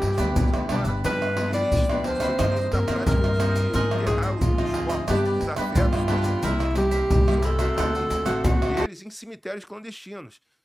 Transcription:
Already playing: nylon-string guitar G2, cavaquinho G4 B4 D5, alto saxophone G4
0.02 upright bass G2, pandeiro
0.17 upright bass D2, nylon-string guitar G3 B3 D4, cavaquinho G4 B4 D5, pandeiro, tamborim, shaker
0.36 upright bass F2, nylon-string guitar D3, pandeiro, shaker, surdo
0.54 upright bass D2, cavaquinho G4 B4 D5, pandeiro, tamborim, shaker
0.69 upright bass B1, nylon-string guitar G3 B3 D4, cavaquinho D4 G4 B4 D5, pandeiro, tamborim
0.85 upright bass G1, cavaquinho G4 B4 D5, pandeiro, shaker
1.04 upright bass G2, nylon-string guitar G2 F3 B3 D4, cavaquinho D4 G4 B4 F5, alto saxophone B4, pandeiro, shaker, surdo
1.21 cavaquinho G4 B4 F5, pandeiro, tamborim, shaker
1.37 nylon-string guitar F3 B3 D4, muted cavaquinho stroke, pandeiro, tamborim
1.53 cavaquinho G4 B4 F5, alto saxophone D5, pandeiro, shaker
1.72 upright bass D2, nylon-string guitar D3, pandeiro, shaker, surdo
1.89 nylon-string guitar F3 B3 D4, cavaquinho G4 B4 F5, pandeiro, tamborim, shaker
2.04 cavaquinho D4 G4 B4 F5, alto saxophone C5, pandeiro
2.20 nylon-string guitar D#3 A#3 C4, cavaquinho G4 B4 F5, pandeiro, tamborim, shaker
2.39 nylon-string guitar G2, upright bass G2, cavaquinho D#4 A#4 C5 D#5, pandeiro, tamborim, shaker, surdo
2.56 cavaquinho A#4 C5 D#5, pandeiro, shaker
2.72 upright bass G2, nylon-string guitar D#3 A#3 C4, alto saxophone A#4, pandeiro
2.87 upright bass G2, nylon-string guitar D#3 A#3 C4, cavaquinho A#4 C5 D#5, pandeiro, tamborim, shaker
3.06 nylon-string guitar G2, upright bass G2, alto saxophone A#4, pandeiro, shaker, surdo
3.24 cavaquinho A#4 C5 D#5, pandeiro, tamborim, shaker
3.39 nylon-string guitar D#3 A#3 C4, cavaquinho D#4 A#4 C5 D#5, pandeiro, tamborim, shaker
3.55 cavaquinho A#4 C5 D#5, pandeiro, shaker
3.74 nylon-string guitar G#2 F3 C4 D#4, upright bass G#2, cavaquinho F4 G#4 C5 D#5, alto saxophone A#4, pandeiro, shaker, surdo
3.91 nylon-string guitar F3 C4 D#4, cavaquinho G#4 C5 D#5, pandeiro, tamborim, shaker
4.07 nylon-string guitar F3 C4 D#4, alto saxophone G#4, muted cavaquinho stroke, pandeiro, tamborim, shaker, surdo
4.22 cavaquinho G#4 C5 D#5, pandeiro, shaker
4.41 upright bass D2, nylon-string guitar G#2, alto saxophone F4, pandeiro, shaker, surdo
4.58 nylon-string guitar F3 C4 D#4, cavaquinho G#4 C5 D#5, pandeiro, tamborim, shaker
4.73 cavaquinho F4 G#4 C5 D#5, pandeiro
4.89 cavaquinho G#4 C5 D#5, pandeiro, tamborim, shaker
5.08 nylon-string guitar G2 G3 B3 D4, upright bass G2, cavaquinho D4 G4 B4 D5, alto saxophone G4, pandeiro, tamborim, shaker, surdo
5.25 cavaquinho G4 B4 D5, pandeiro, shaker
5.41 upright bass G2, pandeiro
5.56 upright bass D2, nylon-string guitar G3 B3 D4, cavaquinho G4 B4 D5, pandeiro, tamborim, shaker
5.75 upright bass G2, nylon-string guitar D3, alto saxophone F4, pandeiro, shaker, surdo
5.93 cavaquinho G4 B4 D5, pandeiro, tamborim, shaker
6.08 nylon-string guitar G3 B3 D4, cavaquinho D4 G4 B4 D5, pandeiro, tamborim
6.24 cavaquinho G4 B4 D5, pandeiro, shaker
6.42 upright bass C2, nylon-string guitar C3 G3 A#3 E4, cavaquinho E4 A#4 C5 E5, alto saxophone E4, pandeiro, shaker, surdo
6.60 cavaquinho A#4 C5 E5, pandeiro, tamborim, shaker
6.75 nylon-string guitar G3 A#3 E4, alto saxophone G4, muted cavaquinho stroke, pandeiro, tamborim, shaker
6.91 cavaquinho A#4 C5 E5, pandeiro, shaker
7.10 upright bass C2, nylon-string guitar G2, pandeiro, shaker, surdo
7.28 nylon-string guitar G3 A#3 E4, cavaquinho A#4 C5 E5, pandeiro, tamborim, shaker
7.42 cavaquinho E4 A#4 C5 E5, alto saxophone A4, pandeiro, shaker
7.58 nylon-string guitar A3 C4 F#4, cavaquinho A#4 C5 E5, pandeiro, tamborim, shaker
7.77 upright bass D2, nylon-string guitar D3, cavaquinho D4 A4 C5 F#5, pandeiro, tamborim, shaker, surdo
7.95 cavaquinho A4 C5 F#5, pandeiro, shaker
8.10 upright bass D2, pandeiro, shaker
8.26 upright bass A1, nylon-string guitar A3 C4 F#4, cavaquinho A4 C5 F#5, pandeiro, tamborim, shaker
8.44 upright bass D2, nylon-string guitar A2, alto saxophone F#4, pandeiro, shaker, surdo
8.62 cavaquinho A4 C5 F#5, pandeiro, tamborim, shaker
8.77 nylon-string guitar A3 C4 F#4, cavaquinho D4 A4 C5 F#5, pandeiro, tamborim

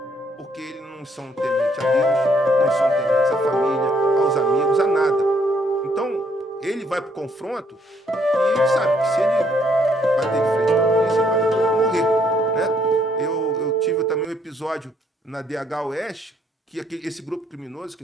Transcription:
Already playing: hammered dulcimer C5
1.37 hammered dulcimer C5, xiao C5
1.59 xiao D5
1.80 guzheng C3, xiao C5, hammered dulcimer C5
2.03 xiao E5
2.24 xiao D5, hammered dulcimer D5
2.46 xiao C5, hammered dulcimer C5
2.60 hammered dulcimer G5
2.67 xiao E5, hammered dulcimer E5
2.89 xiao D5
3.09 xiao C5
3.32 xiao A4, hammered dulcimer A4
3.45 hammered dulcimer A4
3.51 xiao G4, hammered dulcimer G4
8.07 xiao E5, hammered dulcimer E5
8.13 hammered dulcimer D5, xiao D5
8.34 hammered dulcimer C5, xiao C5
8.55 guzheng C3, hammered dulcimer C5, xiao C5
8.76 xiao D5
8.96 xiao E5
9.20 xiao D5
9.39 xiao C5, hammered dulcimer C5
9.61 xiao E5
9.81 xiao D5
9.87 xiao E5
9.92 xiao D5
10.03 xiao C5, hammered dulcimer C5
10.22 guzheng A2, hammered dulcimer A4, xiao A4
10.32 hammered dulcimer A4
10.40 hammered dulcimer A4
10.48 hammered dulcimer A4
10.54 hammered dulcimer A4
10.63 hammered dulcimer A4
10.68 guzheng E3, hammered dulcimer A4
10.77 hammered dulcimer A4
10.84 hammered dulcimer A4
10.90 hammered dulcimer A4
10.98 hammered dulcimer A4
11.05 hammered dulcimer A4
11.09 guzheng A3, hammered dulcimer A4
11.20 hammered dulcimer A4
11.28 hammered dulcimer A4
11.34 hammered dulcimer A4
11.42 hammered dulcimer A4
11.49 guzheng C4, hammered dulcimer A4
11.56 hammered dulcimer A4
11.63 hammered dulcimer A4
11.72 hammered dulcimer A4
11.79 hammered dulcimer A4
11.88 hammered dulcimer A4
11.94 guzheng E4, hammered dulcimer A4
12.02 hammered dulcimer A4
12.10 hammered dulcimer A4
12.17 hammered dulcimer A4
12.24 hammered dulcimer A4
12.32 hammered dulcimer A4
12.39 hammered dulcimer A4
12.48 hammered dulcimer A4
12.56 hammered dulcimer A4
12.63 hammered dulcimer A4
12.70 hammered dulcimer A4
12.77 hammered dulcimer A4
12.84 hammered dulcimer A4
12.91 hammered dulcimer A4

